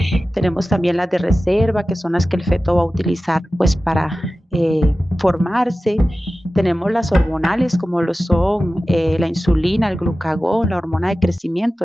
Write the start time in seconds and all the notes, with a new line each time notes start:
0.00 taiko low-mid, taiko mid, taiko high
0.12 taiko, taiko high
0.41 taiko low-mid, taiko mid, taiko high
0.60 taiko high
0.71 taiko low-mid, taiko mid, taiko high
1.19 taiko high
1.30 taiko, taiko low-mid, taiko mid, taiko high
1.59 taiko low-mid, taiko mid, taiko high
1.77 taiko high
1.89 taiko high
2.18 taiko low-mid, taiko mid, taiko high
2.35 taiko high
2.47 taiko, taiko low-mid, taiko mid, taiko high
2.66 taiko low-mid, taiko mid
2.75 taiko low-mid, taiko mid, taiko high
2.94 taiko low-mid, taiko mid, taiko high
3.06 taiko high
3.35 taiko high
3.52 taiko high
3.64 taiko, taiko low-mid, taiko mid, taiko high
3.94 taiko low-mid, taiko mid, taiko high
4.12 taiko high
4.23 taiko high
4.53 taiko low-mid, taiko mid, taiko high
4.70 taiko high
4.82 taiko, taiko low-mid, taiko mid, taiko high
5.00 taiko low-mid, taiko mid
5.11 taiko low-mid, taiko mid, taiko high
5.28 taiko low-mid, taiko mid, taiko high
5.40 taiko high
5.69 taiko high
5.87 taiko high
5.98 taiko, taiko low-mid, taiko mid, taiko high
6.27 taiko high
6.45 taiko high
6.56 taiko low-mid, taiko mid, taiko high
6.85 taiko high
7.03 taiko low-mid, taiko mid, taiko high
7.15 taiko rim, taiko, taiko high
7.44 taiko rim, taiko high
7.61 taiko high
7.73 taiko high
8.02 taiko high
8.20 taiko high
8.32 taiko, taiko low-mid, taiko mid, taiko high
8.60 taiko low-mid, taiko mid, taiko high
8.78 taiko high
8.89 taiko low-mid, taiko mid, taiko high
9.07 taiko low-mid, taiko mid
9.19 taiko high
9.36 taiko high
9.47 taiko, taiko low-mid, taiko mid, taiko high
9.65 taiko low-mid, taiko mid
9.77 taiko low-mid, taiko mid, taiko high
9.94 taiko low-mid, taiko mid, taiko high
10.06 taiko low-mid, taiko mid, taiko high
10.35 taiko high
10.52 taiko high
10.64 taiko low-mid, taiko high
10.93 taiko low-mid
11.11 taiko high
11.22 taiko low-mid, taiko high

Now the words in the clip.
Tenemos también las de reserva, que son las que el feto va a utilizar pues para eh, formarse. Tenemos las hormonales, como lo son eh, la insulina, el glucagón, la hormona de crecimiento.